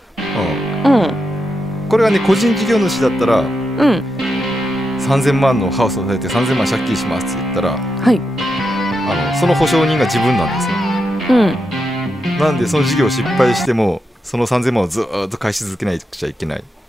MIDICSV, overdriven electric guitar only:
0, 0, Header, 1, 2, 480
1, 0, Start_track
1, 0, Tempo, 524934
1, 179, Time_signature, 4, 2, 24, 8
1, 7379, Tempo, 520382
1, 12531, End_track
2, 0, Start_track
2, 0, Title_t, "Overdriven electric guitar"
2, 0, Program_c, 0, 29
2, 167, Note_on_c, 0, 43, 71
2, 184, Note_on_c, 0, 50, 71
2, 198, Note_on_c, 0, 55, 87
2, 1898, Note_off_c, 0, 43, 0
2, 1907, Note_off_c, 0, 50, 0
2, 1913, Note_off_c, 0, 55, 0
2, 1917, Note_on_c, 0, 55, 65
2, 1926, Note_on_c, 0, 50, 71
2, 1943, Note_on_c, 0, 43, 58
2, 2092, Note_off_c, 0, 50, 0
2, 2098, Note_on_c, 0, 48, 77
2, 2100, Note_off_c, 0, 43, 0
2, 2111, Note_off_c, 0, 55, 0
2, 2114, Note_on_c, 0, 55, 77
2, 2127, Note_on_c, 0, 60, 90
2, 3829, Note_off_c, 0, 60, 0
2, 3833, Note_on_c, 0, 60, 78
2, 3846, Note_off_c, 0, 55, 0
2, 3850, Note_on_c, 0, 55, 66
2, 3858, Note_off_c, 0, 48, 0
2, 3862, Note_on_c, 0, 48, 64
2, 4020, Note_off_c, 0, 48, 0
2, 4024, Note_on_c, 0, 48, 72
2, 4040, Note_off_c, 0, 55, 0
2, 4043, Note_on_c, 0, 55, 74
2, 4049, Note_off_c, 0, 60, 0
2, 4053, Note_on_c, 0, 60, 75
2, 5746, Note_off_c, 0, 48, 0
2, 5746, Note_off_c, 0, 60, 0
2, 5757, Note_on_c, 0, 60, 72
2, 5768, Note_off_c, 0, 55, 0
2, 5772, Note_on_c, 0, 55, 68
2, 5783, Note_on_c, 0, 48, 59
2, 5908, Note_off_c, 0, 48, 0
2, 5919, Note_on_c, 0, 48, 82
2, 5928, Note_off_c, 0, 60, 0
2, 5937, Note_off_c, 0, 55, 0
2, 5941, Note_on_c, 0, 55, 72
2, 5952, Note_on_c, 0, 60, 89
2, 7653, Note_off_c, 0, 48, 0
2, 7661, Note_off_c, 0, 60, 0
2, 7664, Note_off_c, 0, 55, 0
2, 7672, Note_on_c, 0, 60, 75
2, 7686, Note_on_c, 0, 55, 61
2, 7699, Note_on_c, 0, 48, 64
2, 7845, Note_off_c, 0, 60, 0
2, 7852, Note_off_c, 0, 55, 0
2, 7856, Note_on_c, 0, 43, 89
2, 7859, Note_off_c, 0, 48, 0
2, 8332, Note_on_c, 0, 49, 100
2, 8335, Note_off_c, 0, 43, 0
2, 8814, Note_off_c, 0, 49, 0
2, 8826, Note_on_c, 0, 48, 99
2, 9301, Note_off_c, 0, 48, 0
2, 9305, Note_on_c, 0, 53, 94
2, 9780, Note_off_c, 0, 53, 0
2, 9790, Note_on_c, 0, 43, 81
2, 10263, Note_off_c, 0, 43, 0
2, 10269, Note_on_c, 0, 41, 98
2, 10560, Note_off_c, 0, 41, 0
2, 10580, Note_on_c, 0, 43, 62
2, 10716, Note_off_c, 0, 43, 0
2, 10756, Note_on_c, 0, 48, 91
2, 11043, Note_off_c, 0, 48, 0
2, 11058, Note_on_c, 0, 43, 64
2, 11195, Note_off_c, 0, 43, 0
2, 11234, Note_on_c, 0, 53, 86
2, 11522, Note_off_c, 0, 53, 0
2, 11536, Note_on_c, 0, 43, 67
2, 11673, Note_off_c, 0, 43, 0
2, 11712, Note_on_c, 0, 48, 90
2, 12186, Note_off_c, 0, 48, 0
2, 12186, Note_on_c, 0, 54, 92
2, 12531, Note_off_c, 0, 54, 0
2, 12531, End_track
0, 0, End_of_file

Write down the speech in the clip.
うん、うん。これがね個人事業主だったらうん。3000万のハウスを建てて3000万借金しますって言ったらはい。あのその保証人が自分なんですよね。うん。なんでその事業失敗してもその3000万をずーっと返し続けないとちゃいけない、